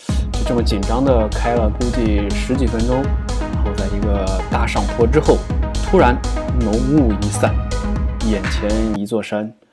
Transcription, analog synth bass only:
0, 0, Header, 1, 2, 480
1, 0, Start_track
1, 0, Key_signature, 5, "minor"
1, 0, Tempo, 491803
1, 88, Time_signature, 4, 2, 24, 8
1, 8743, End_track
2, 0, Start_track
2, 0, Title_t, "Analog synth bass"
2, 0, Program_c, 0, 38
2, 328, Note_on_c, 0, 32, 92
2, 496, Note_off_c, 0, 32, 0
2, 807, Note_on_c, 0, 32, 97
2, 975, Note_off_c, 0, 32, 0
2, 1288, Note_on_c, 0, 32, 90
2, 1456, Note_off_c, 0, 32, 0
2, 1768, Note_on_c, 0, 32, 104
2, 1852, Note_off_c, 0, 32, 0
2, 1888, Note_on_c, 0, 30, 84
2, 2056, Note_off_c, 0, 30, 0
2, 2248, Note_on_c, 0, 32, 97
2, 2416, Note_off_c, 0, 32, 0
2, 2728, Note_on_c, 0, 32, 99
2, 2896, Note_off_c, 0, 32, 0
2, 3209, Note_on_c, 0, 32, 89
2, 3376, Note_off_c, 0, 32, 0
2, 3689, Note_on_c, 0, 32, 101
2, 3772, Note_off_c, 0, 32, 0
2, 3809, Note_on_c, 0, 30, 80
2, 3976, Note_off_c, 0, 30, 0
2, 4168, Note_on_c, 0, 32, 97
2, 4336, Note_off_c, 0, 32, 0
2, 4648, Note_on_c, 0, 32, 96
2, 4816, Note_off_c, 0, 32, 0
2, 5129, Note_on_c, 0, 32, 89
2, 5296, Note_off_c, 0, 32, 0
2, 5608, Note_on_c, 0, 32, 100
2, 5692, Note_off_c, 0, 32, 0
2, 5729, Note_on_c, 0, 30, 81
2, 5896, Note_off_c, 0, 30, 0
2, 6089, Note_on_c, 0, 32, 93
2, 6256, Note_off_c, 0, 32, 0
2, 6569, Note_on_c, 0, 32, 98
2, 6736, Note_off_c, 0, 32, 0
2, 7048, Note_on_c, 0, 44, 94
2, 7216, Note_off_c, 0, 44, 0
2, 7528, Note_on_c, 0, 32, 77
2, 7612, Note_off_c, 0, 32, 0
2, 7649, Note_on_c, 0, 32, 91
2, 7816, Note_off_c, 0, 32, 0
2, 8009, Note_on_c, 0, 32, 92
2, 8176, Note_off_c, 0, 32, 0
2, 8488, Note_on_c, 0, 32, 95
2, 8656, Note_off_c, 0, 32, 0
2, 8743, End_track
0, 0, End_of_file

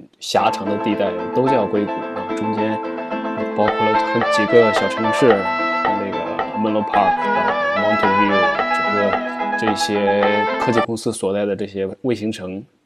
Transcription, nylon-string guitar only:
0, 0, Header, 1, 2, 480
1, 0, Start_track
1, 0, Tempo, 545703
1, 343, Time_signature, 6, 3, 24, 8
1, 9543, End_track
2, 0, Start_track
2, 0, Title_t, "Nylon-string guitar"
2, 0, Program_c, 0, 24
2, 341, Note_on_c, 0, 45, 51
2, 576, Note_on_c, 0, 57, 45
2, 578, Note_on_c, 0, 60, 39
2, 583, Note_on_c, 0, 64, 44
2, 798, Note_off_c, 0, 57, 0
2, 798, Note_off_c, 0, 60, 0
2, 806, Note_off_c, 0, 64, 0
2, 808, Note_off_c, 0, 45, 0
2, 808, Note_on_c, 0, 57, 43
2, 812, Note_on_c, 0, 60, 41
2, 816, Note_on_c, 0, 64, 47
2, 1046, Note_on_c, 0, 40, 56
2, 1198, Note_off_c, 0, 57, 0
2, 1198, Note_off_c, 0, 60, 0
2, 1203, Note_off_c, 0, 64, 0
2, 1292, Note_on_c, 0, 57, 43
2, 1298, Note_on_c, 0, 60, 38
2, 1304, Note_on_c, 0, 64, 45
2, 1520, Note_off_c, 0, 40, 0
2, 1529, Note_off_c, 0, 57, 0
2, 1532, Note_off_c, 0, 60, 0
2, 1532, Note_off_c, 0, 64, 0
2, 1537, Note_on_c, 0, 57, 41
2, 1545, Note_on_c, 0, 60, 42
2, 1548, Note_on_c, 0, 64, 48
2, 1791, Note_on_c, 0, 40, 56
2, 1925, Note_off_c, 0, 57, 0
2, 1927, Note_off_c, 0, 60, 0
2, 1927, Note_off_c, 0, 64, 0
2, 2013, Note_on_c, 0, 57, 46
2, 2023, Note_on_c, 0, 60, 44
2, 2025, Note_on_c, 0, 64, 54
2, 2243, Note_off_c, 0, 57, 0
2, 2245, Note_off_c, 0, 60, 0
2, 2248, Note_off_c, 0, 64, 0
2, 2253, Note_off_c, 0, 40, 0
2, 2253, Note_on_c, 0, 57, 40
2, 2257, Note_on_c, 0, 60, 40
2, 2259, Note_on_c, 0, 64, 47
2, 2505, Note_on_c, 0, 40, 59
2, 2641, Note_off_c, 0, 57, 0
2, 2642, Note_off_c, 0, 60, 0
2, 2644, Note_off_c, 0, 64, 0
2, 2735, Note_on_c, 0, 57, 49
2, 2742, Note_on_c, 0, 60, 43
2, 2742, Note_on_c, 0, 64, 49
2, 2744, Note_on_c, 0, 76, 63
2, 2964, Note_off_c, 0, 76, 0
2, 2970, Note_off_c, 0, 40, 0
2, 2976, Note_off_c, 0, 60, 0
2, 2978, Note_off_c, 0, 57, 0
2, 2978, Note_off_c, 0, 64, 0
2, 2987, Note_on_c, 0, 57, 43
2, 2987, Note_on_c, 0, 60, 39
2, 2991, Note_on_c, 0, 64, 48
2, 2991, Note_on_c, 0, 72, 61
2, 3177, Note_off_c, 0, 60, 0
2, 3178, Note_off_c, 0, 57, 0
2, 3178, Note_off_c, 0, 64, 0
2, 3208, Note_off_c, 0, 72, 0
2, 3227, Note_on_c, 0, 45, 52
2, 3476, Note_on_c, 0, 64, 59
2, 3702, Note_off_c, 0, 64, 0
2, 3706, Note_on_c, 0, 52, 45
2, 3937, Note_off_c, 0, 52, 0
2, 3946, Note_on_c, 0, 64, 52
2, 4177, Note_off_c, 0, 64, 0
2, 4207, Note_on_c, 0, 60, 53
2, 4428, Note_off_c, 0, 60, 0
2, 4428, Note_on_c, 0, 64, 48
2, 4629, Note_off_c, 0, 45, 0
2, 4658, Note_off_c, 0, 64, 0
2, 4683, Note_on_c, 0, 40, 61
2, 4920, Note_on_c, 0, 64, 58
2, 5144, Note_off_c, 0, 64, 0
2, 5161, Note_on_c, 0, 52, 46
2, 5385, Note_off_c, 0, 52, 0
2, 5399, Note_on_c, 0, 64, 55
2, 5623, Note_off_c, 0, 64, 0
2, 5638, Note_on_c, 0, 60, 51
2, 5863, Note_off_c, 0, 60, 0
2, 5891, Note_on_c, 0, 64, 52
2, 6077, Note_off_c, 0, 40, 0
2, 6109, Note_off_c, 0, 64, 0
2, 6119, Note_on_c, 0, 40, 61
2, 6360, Note_on_c, 0, 56, 58
2, 6584, Note_off_c, 0, 56, 0
2, 6604, Note_on_c, 0, 47, 48
2, 6826, Note_off_c, 0, 47, 0
2, 6840, Note_on_c, 0, 56, 51
2, 7064, Note_off_c, 0, 56, 0
2, 7076, Note_on_c, 0, 52, 54
2, 7302, Note_off_c, 0, 52, 0
2, 7316, Note_on_c, 0, 56, 52
2, 7515, Note_off_c, 0, 40, 0
2, 7542, Note_off_c, 0, 56, 0
2, 7551, Note_on_c, 0, 47, 57
2, 7795, Note_on_c, 0, 56, 56
2, 8022, Note_off_c, 0, 56, 0
2, 8024, Note_off_c, 0, 47, 0
2, 8034, Note_on_c, 0, 47, 45
2, 8261, Note_off_c, 0, 47, 0
2, 8283, Note_on_c, 0, 56, 52
2, 8506, Note_off_c, 0, 56, 0
2, 8516, Note_on_c, 0, 52, 50
2, 8742, Note_off_c, 0, 52, 0
2, 8744, Note_on_c, 0, 56, 48
2, 8976, Note_off_c, 0, 56, 0
2, 8984, Note_on_c, 0, 45, 60
2, 9236, Note_on_c, 0, 60, 57
2, 9462, Note_off_c, 0, 60, 0
2, 9481, Note_on_c, 0, 52, 49
2, 9543, Note_off_c, 0, 45, 0
2, 9543, Note_off_c, 0, 52, 0
2, 9543, End_track
0, 0, End_of_file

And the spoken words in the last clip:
狭长的地带都叫硅谷，然后中间 又包括了很几个小城市，从那个 Menlo Park 到 Mountain View，整个 这些科技公司所在的这些卫星城